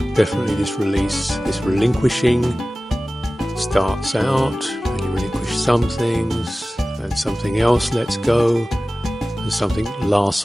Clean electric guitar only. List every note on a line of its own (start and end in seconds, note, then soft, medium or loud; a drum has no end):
0.00 0.15 G4 medium
0.17 0.31 A4 medium
0.32 0.47 B4 medium
0.49 0.79 A4 medium
0.81 0.97 G4 medium
0.97 1.12 B4 medium
1.13 1.29 A4 medium
1.30 1.60 B4 medium
1.62 1.93 A4 medium
1.95 2.10 C#5 medium
2.11 2.41 B4 medium
2.43 2.58 A4 medium
2.60 2.75 B4 medium
2.76 2.90 A4 medium
2.91 3.06 D5 medium
3.08 3.39 A4 medium
3.39 3.70 B4 medium
3.73 3.88 A4 medium
3.89 4.04 G4 medium
4.05 4.20 A4 medium
4.21 muted clean electric guitar stroke medium
4.36 4.67 A4 medium
4.69 4.84 G4 medium
4.85 5.00 B4 medium
5.02 5.17 A4 medium
5.17 5.48 B4 medium
5.51 5.81 A4 medium
5.83 5.98 C#5 medium
5.99 6.29 B4 medium
6.30 6.46 A4 medium
6.62 6.78 A4 medium
6.79 6.94 D5 medium
7.28 7.59 B4 medium
7.60 7.75 A4 medium
7.76 7.92 G4 medium
7.92 8.07 A4 medium
8.08 8.24 B4 medium
8.24 8.55 A4 medium
8.56 8.72 G4 medium
8.72 8.88 B4 medium
8.89 9.04 A4 medium
9.05 9.36 B4 medium
9.38 9.69 A4 medium
9.71 9.86 C#5 medium
9.86 10.10 B4 medium